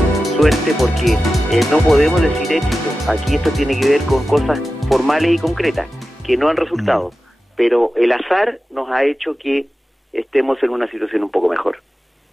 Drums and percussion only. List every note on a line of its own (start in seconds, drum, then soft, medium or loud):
0.15 closed hi-hat medium
0.15 shaker soft
0.25 closed hi-hat medium
0.25 tambourine medium
0.25 shaker medium
0.42 kick medium
0.42 closed hi-hat soft
0.42 shaker medium
0.52 snare loud
0.52 clap medium
0.52 closed hi-hat medium
0.52 tambourine loud
0.52 shaker medium
0.70 closed hi-hat medium
0.70 shaker soft
0.79 closed hi-hat medium
0.79 tambourine medium
0.79 shaker soft
0.97 closed hi-hat medium
0.97 shaker medium
1.07 kick loud
1.07 closed hi-hat medium
1.07 tambourine medium
1.07 shaker medium
1.25 snare medium
1.25 closed hi-hat medium
1.25 shaker medium
1.34 kick loud
1.34 closed hi-hat medium
1.34 tambourine medium
1.34 shaker medium
1.52 closed hi-hat soft
1.52 shaker medium
1.62 snare loud
1.62 clap medium
1.62 closed hi-hat medium
1.62 tambourine loud
1.62 shaker medium
1.80 kick medium
1.80 closed hi-hat medium
1.80 shaker soft
1.89 kick medium
1.89 snare medium
1.89 open hi-hat medium
1.89 tambourine medium
1.89 shaker soft
2.08 closed hi-hat soft
2.08 shaker soft
2.17 kick loud
2.17 closed hi-hat medium
2.17 shaker medium
2.35 closed hi-hat medium
2.35 shaker medium
2.45 closed hi-hat medium
2.45 tambourine medium
2.45 shaker medium
2.62 kick medium
2.62 closed hi-hat soft
2.62 shaker soft
2.72 snare loud
2.72 clap medium
2.72 closed hi-hat medium
2.72 tambourine loud
2.72 shaker medium
2.90 closed hi-hat medium
2.90 shaker soft
3.00 closed hi-hat medium
3.00 tambourine medium
3.00 shaker soft
3.18 closed hi-hat medium
3.18 shaker medium
3.27 kick loud
3.27 closed hi-hat medium
3.27 tambourine medium
3.27 shaker medium
3.45 snare medium
3.45 closed hi-hat medium
3.45 shaker medium
3.55 kick medium
3.55 closed hi-hat medium
3.55 tambourine medium
3.55 shaker medium
3.73 closed hi-hat soft
3.73 shaker medium
3.82 snare loud
3.82 clap medium
3.82 closed hi-hat medium
3.82 tambourine loud
3.82 shaker medium
4.00 closed hi-hat medium
4.00 shaker soft
4.09 kick medium
4.09 snare soft
4.09 open hi-hat medium
4.09 tambourine medium
4.09 shaker soft
4.28 closed hi-hat soft
4.28 shaker soft
4.37 kick loud
4.37 closed hi-hat medium
4.37 shaker medium
4.55 closed hi-hat soft
4.55 shaker soft
4.65 closed hi-hat medium
4.65 shaker medium
4.83 kick medium
4.83 closed hi-hat soft
4.83 shaker medium
4.92 snare loud
4.92 clap medium
4.92 closed hi-hat medium
4.92 shaker medium
5.10 closed hi-hat medium
5.10 shaker soft
5.19 closed hi-hat medium
5.19 shaker soft
5.38 closed hi-hat medium
5.38 shaker medium
5.47 kick loud
5.47 closed hi-hat medium
5.47 shaker medium
5.64 snare medium
5.64 closed hi-hat medium
5.64 shaker medium
5.74 kick loud
5.74 closed hi-hat medium
5.74 shaker medium
5.92 closed hi-hat medium
5.92 shaker medium
6.02 snare loud
6.02 clap medium
6.02 closed hi-hat medium
6.02 shaker medium
6.20 kick medium
6.20 closed hi-hat medium
6.20 shaker soft
6.29 kick medium
6.29 snare medium
6.29 open hi-hat medium
6.29 shaker soft
6.48 closed hi-hat soft
6.48 shaker soft
6.57 kick loud
6.57 closed hi-hat medium
6.57 shaker medium
6.75 closed hi-hat soft
6.75 shaker soft
6.85 closed hi-hat medium
6.85 shaker medium
7.02 kick medium
7.02 closed hi-hat medium
7.02 shaker medium
7.12 snare loud
7.12 clap medium
7.12 closed hi-hat medium
7.12 shaker medium
7.30 closed hi-hat medium
7.30 shaker soft
7.40 open hi-hat medium
7.40 shaker soft
7.58 closed hi-hat medium
7.58 shaker medium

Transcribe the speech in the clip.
suerte porque eh, no podemos decir éxito. Aquí esto tiene que ver con cosas formales y concretas que no han resultado, pero el azar nos ha hecho que estemos en una situación un poco mejor.